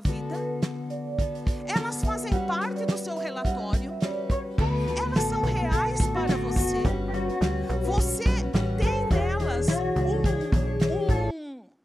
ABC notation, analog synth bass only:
X:1
M:4/4
L:1/8
Q:"Swing 16ths" 1/4=106
K:D
V:1 name="Analog synth bass" clef=bass
z8 | z8 | D,,2 A,,, B,,,2 A,,,2 F,,, | G,,,2 D,, B,,,2 B,,, A,,, G,,, |
E,,,2 B,,, C,,2 B,,,2 A,,, |]